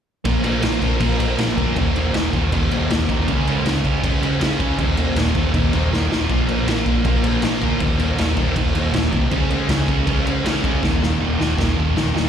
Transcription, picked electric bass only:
0.25 A#1
0.62 A#1
0.82 A#1
1.01 A#1
1.20 A#1
1.38 A#1
1.58 D2
1.77 D#1
2.13 D#1
2.33 D#1
2.52 D#1
2.71 D#1
2.89 D#1
3.09 D#1
3.28 C#2
3.65 C#2
3.84 C#2
4.04 C#2
4.22 C#2
4.40 C#2
4.60 C#2
4.79 D#1
5.16 D#1
5.35 D#1
5.54 D#1
5.74 D#1
5.92 D#1
6.11 D#1
6.30 A#1
6.68 A#1
6.86 A#1
7.05 A#1
7.24 A#1
7.42 A#1
7.61 D2
7.80 D#1
8.19 D#1
8.37 D#1
8.56 D#1
8.75 D#1
8.93 D#1
9.12 C2
9.32 C#2
9.69 C#2
9.88 C#2
10.07 C#2
10.26 C#2
10.45 C#2
10.64 C#2
10.83 D#1
11.21 D#1
11.39 D#1
11.58 D#1
11.78 D#1
11.96 D#1
12.15 D#1

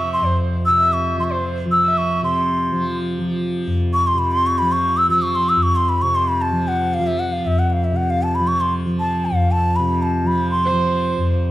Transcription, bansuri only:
Already playing: C#6
0.13 C6
0.66 E6
0.93 C#6
1.20 C6
1.24 C#6
1.30 C6
1.71 E6
1.98 C#6
2.24 C6
3.93 C#6
4.07 C6
4.18 B5
4.32 C6
4.46 C#6
4.58 B5
4.72 C#6
4.97 E6
5.10 E6
5.22 C#6
5.35 C6
5.49 E6
5.63 C#6
5.76 C6
5.89 B5
6.02 C#6
6.15 C6
6.28 B5
6.42 A5
6.68 F#5
6.94 F5
7.07 E5
7.19 F#5
7.33 F5
7.46 E5
7.59 F#5
7.70 F5 F#5
7.84 E5
7.96 F#5
8.10 F5
8.23 A5
8.35 B5
8.47 C#6
8.61 C6
8.99 A5
9.25 F5
9.51 A5
9.76 B5
10.02 A5
10.27 B5
10.51 C6

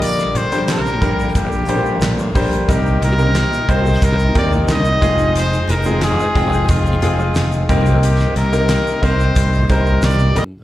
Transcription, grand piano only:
Already playing: A#2 D3 G3 A#3 G4 A#4
0.52 G3 A#3 D4 G4 C5
1.01 G3 A#3 D4 G4 A#4
1.68 G3 A#3 D4 G4 C5
2.35 G3 A#3 D4 G4 C5
2.68 C3 A#3 C4 D#4 G4 A#4
3.18 A#3 C4 D#4 G4 A#4
3.68 A#3 C4 D#4 G4 C5
4.35 A#3 C4 D#4 G4 A#4
5.01 G#3 C4 D#4 F4 G#4
5.85 G#3 C4 D#4 F4 G#4
6.36 G#3 C4 D#4 F4 G5
7.02 G#3 C4 D#4 F4 G#4
7.69 C3 A#3 C4 D#4 G4 A#4
8.52 A#3 C4 D#4 G4 A#4
9.02 A#3 C4 D#4 G4 A#4
9.69 A#3 C4 D#4 G4 C5
10.36 A#2 D3 G3 A#3 G4 A#4

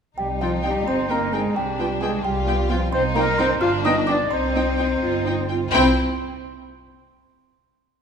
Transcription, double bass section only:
0.17 C2
0.86 G1
1.56 C2
2.24 C2
2.92 C2
3.61 G1
4.31 C2
5.02 G1
5.72 C2

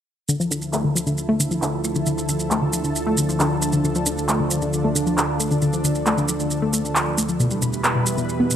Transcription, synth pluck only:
0.29 D3
0.40 F3
0.51 D3
0.73 A3
0.84 D3
0.95 F3
1.07 D3
1.29 A3
1.40 D3
1.51 F3
1.62 D3
1.84 A3
1.96 D3
2.07 D3
2.18 F3
2.29 D3
2.51 A3
2.62 D3
2.73 F3
2.84 D3
3.07 A3
3.18 D3
3.29 F3
3.40 D3
3.62 A3
3.73 D3
3.84 D3
3.95 F3
4.07 D3
4.29 A3
4.40 D3
4.51 F3
4.62 D3
4.84 A3
4.95 D3
5.07 F3
5.18 D3
5.40 A3
5.51 D3
5.62 D3
5.73 F3
5.84 D3
6.07 A3
6.18 D3
6.29 F3
6.40 D3
6.62 A3
6.73 A3
6.84 D3
6.96 D3
7.18 A3
7.29 F3
7.40 B2
7.51 G3
7.62 B2
7.84 B3
7.95 B2
8.07 G3
8.18 B2
8.40 B3
8.51 B2

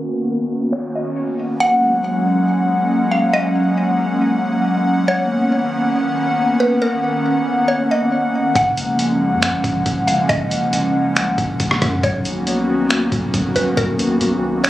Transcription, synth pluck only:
Already playing: A#4
0.72 C#5
0.95 D#5
1.60 F#5
3.11 F5
3.33 D#5
5.08 C#5
6.60 B4
6.82 A#4
7.68 C#5
7.91 D#5
8.56 F#5
10.07 F5
10.29 D#5
12.04 C#5
13.56 B4
13.77 A#4
14.64 C#5

